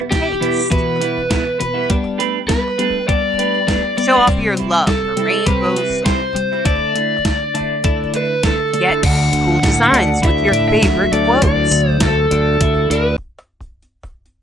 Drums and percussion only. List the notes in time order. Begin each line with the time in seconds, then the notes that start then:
0.12 kick, snare, closed hi-hat
0.42 closed hi-hat
0.72 kick, closed hi-hat
1.02 closed hi-hat
1.31 kick, snare, closed hi-hat
1.61 closed hi-hat
1.90 kick, closed hi-hat
2.20 closed hi-hat
2.49 kick, snare, closed hi-hat
2.79 closed hi-hat
3.09 kick, closed hi-hat
3.39 closed hi-hat
3.68 kick, snare, closed hi-hat
3.98 closed hi-hat
4.27 kick, closed hi-hat
4.57 closed hi-hat
4.87 kick, snare, closed hi-hat
5.17 closed hi-hat
5.47 kick, closed hi-hat
5.76 closed hi-hat
6.06 kick, snare, closed hi-hat
6.36 closed hi-hat
6.65 kick, closed hi-hat
6.96 closed hi-hat
7.25 kick, snare, closed hi-hat
7.55 closed hi-hat
7.84 kick, closed hi-hat
8.14 closed hi-hat
8.43 kick, snare, closed hi-hat
8.74 closed hi-hat
9.03 kick, closed hi-hat, crash
9.33 closed hi-hat
9.63 kick, snare, closed hi-hat
9.94 closed hi-hat
10.23 kick, closed hi-hat
10.53 closed hi-hat
10.83 kick, snare, closed hi-hat
11.13 closed hi-hat
11.42 kick, closed hi-hat
11.72 closed hi-hat
12.00 kick, snare, closed hi-hat
12.31 closed hi-hat
12.61 kick, closed hi-hat
12.91 closed hi-hat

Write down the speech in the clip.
taste. Show off your love for Rainbow Soul. Get cool designs with your favorite quotes.